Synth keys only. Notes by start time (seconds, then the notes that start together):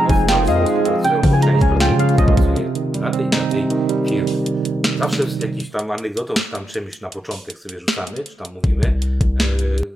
0.10 G#5
0.28 G5
0.48 F5
1.04 G5
1.33 G#5
1.42 A#5
1.62 G#5
1.81 G5
1.99 F5
2.18 D#5